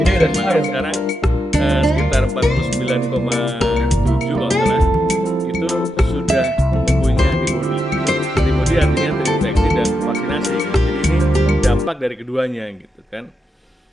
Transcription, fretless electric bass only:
X:1
M:4/4
L:1/16
Q:1/4=101
K:Gdor
V:1 name="Fretless electric bass" clef=bass
G,,, z6 z B,,, z D,,4 G,,, z | C,, z6 z C,,2 G,,, C,, z4 | F,,, z6 z A,,, z3 C,, z C,, A,,, | D,, z6 z D,,2 A,,, D,, z4 |
G,,, z6 z B,,, z D,,4 G,,, z |]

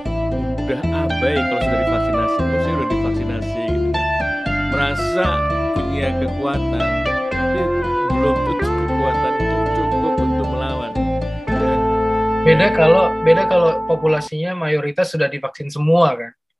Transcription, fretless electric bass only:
X:1
M:11/8
L:1/8
Q:1/4=116
K:Am
V:1 name="Fretless electric bass" clef=bass
A,,,3 E,,3 A,,,3 E,,2 | G,,,3 D,,3 G,,,3 D,,2 | F,,,3 C,,3 F,,,3 C,,2 | D,,3 A,,,3 D,,3 A,,,2 |
A,,,8- A,,,3 |]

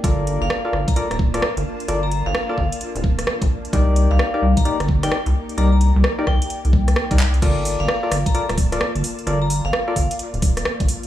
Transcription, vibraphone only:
X:1
M:4/4
L:1/16
Q:"Swing 16ths" 1/4=130
K:Gm
V:1 name="Vibraphone"
z3 f4 b b z6 z | z b2 f4 z8 z | z3 f4 b b z2 g g z3 | b b z4 g6 z4 |
z3 f4 b b z6 z | z b2 f4 z8 z |]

